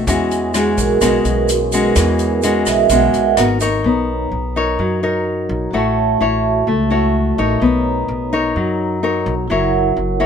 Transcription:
Already playing: F#4
0.06 E2 E3 G#3 C#4 F#4, kick, closed hi-hat, shaker
0.31 closed hi-hat, shaker
0.54 G#3 C#4 F#4 G#4, cross-stick, closed hi-hat, shaker
0.78 B1 A#4, kick, closed hi-hat, shaker
1.01 B1 B2 G#3 C#4 F#4 B4, kick, cross-stick, closed hi-hat, shaker
1.25 B1, closed hi-hat, shaker
1.49 closed hi-hat, shaker
1.72 G#3 C#4 F#4, closed hi-hat, shaker
1.96 E2 E3, kick, cross-stick, closed hi-hat, shaker
2.19 closed hi-hat, shaker
2.42 G#3 C#4 F#4 D#5, closed hi-hat, shaker
2.66 B1 E5, cross-stick, closed hi-hat, shaker
2.89 B1 B2 G#3 C#4 F#4 F#5, kick, closed hi-hat, shaker
3.14 B1, closed hi-hat, shaker
3.36 G#1 B2 A#3 B3 F#4 A#4, cross-stick, closed hi-hat
3.60 D#4 A#4 C#5, closed hi-hat, shaker
3.83 B1 B3 D#4 C#5
3.88 A#5
4.32 B1
4.56 D#4 A#4 C#5
4.79 F#2 F#3
5.03 D#4 A#4 C#5
5.49 B1
5.71 A1 A3 E4 F#4 C#5 E5
5.77 A5
6.21 A1 E4 F#4 C#5
6.67 C#2 A3
6.90 E4 F#4 C#5
7.38 A1 D#4 A#4 C#5
7.60 B1 B3 D#4 C#5
7.66 A#5
8.08 B1
8.33 D#4 A#4 C#5
8.56 F#2 F#3
9.03 D#4 A#4 C#5
9.26 B1
9.48 F#1 F#3 E4 A#4 C#5
9.53 F#5
9.97 F#1
10.20 E4 A#4 C#5

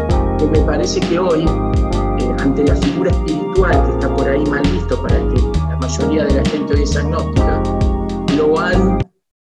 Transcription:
Already playing: D#2 D#3 G#3 A#3 C#4 G#4 A#4 D#5 F5
0.09 F1 F3 G#3 C4 D#4 F5 G5 D#6, kick, closed hi-hat
0.13 G4
0.39 closed hi-hat
0.55 kick, closed hi-hat
0.83 closed hi-hat
1.02 snare, closed hi-hat
1.30 closed hi-hat
1.43 G#1 F3 G#3 C4 D#4
1.47 G4, closed hi-hat
1.74 kick, closed hi-hat
1.90 G1 F3 G3 A#3 D4 G4 A#5 D6, closed hi-hat
1.95 G4
2.20 closed hi-hat
2.39 closed hi-hat
2.67 G#1, kick, closed hi-hat
2.82 snare, closed hi-hat
3.10 kick, closed hi-hat
3.28 closed hi-hat
3.56 G#1, closed hi-hat
3.69 A#1 F3 A#3 C4 C#4, kick
3.73 G#4, closed hi-hat
4.01 closed hi-hat
4.18 closed hi-hat
4.46 closed hi-hat
4.64 E1, snare, closed hi-hat
4.92 closed hi-hat
5.06 G#1 F#3 B3 D4 E4, kick, snare, closed hi-hat
5.10 G#4
5.36 kick, closed hi-hat
5.54 D#2 G#3 D#5 A#5 C#6, closed hi-hat
5.82 closed hi-hat
5.98 G3 A#3 C#4 D#4, closed hi-hat
6.02 G#3 A#4
6.30 C#2, closed hi-hat
6.45 snare, closed hi-hat
6.73 kick, closed hi-hat
6.91 D#2, closed hi-hat
7.19 closed hi-hat
7.36 F1 F3 G#3 C4 D#4 F5 G5 D#6, kick, closed hi-hat
7.41 G4
7.65 closed hi-hat
7.81 kick, closed hi-hat
8.09 closed hi-hat
8.28 snare, closed hi-hat
8.56 closed hi-hat
8.71 G#1 F3 G#3 C4 D#4, closed hi-hat
8.75 G4

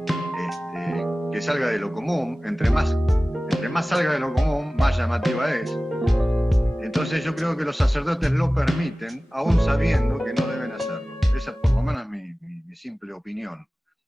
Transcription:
Already playing: F3 C4 G#4 D#5 G5 C#6
0.07 C6, snare, closed hi-hat
0.34 A#5
0.49 G5, shaker
0.76 F5
0.86 E3 B3
0.93 G#4 A#4
0.99 D5
2.61 D#2 D#3 A#3, kick
2.65 F4, closed hi-hat
2.70 G4 D#5
3.09 A4, kick, shaker
3.35 A#4
3.51 C5, snare, closed hi-hat
3.94 C5, shaker
4.37 D#5, kick, closed hi-hat
4.79 F2 D#5, kick, closed hi-hat, shaker
5.23 C5, snare, closed hi-hat
5.62 D#3 A#3 F4
5.66 G4 A#4, shaker
5.91 A#4
6.01 A#3 F4
6.06 A#1 G#4 G5, kick, closed hi-hat
6.11 C5 C#5
6.20 D5
6.52 kick, shaker
6.94 snare, closed hi-hat
7.37 shaker
7.80 kick, closed hi-hat
8.22 C2, closed hi-hat, shaker
8.68 snare, closed hi-hat
9.09 shaker
9.46 A3 E4
9.50 A1 G#4, kick, closed hi-hat
9.55 B4 C#5
9.94 A4, kick, shaker
10.20 B4
10.37 C#5, snare, closed hi-hat
10.80 C#5, shaker
11.23 kick, closed hi-hat
11.64 B1, kick, closed hi-hat, shaker

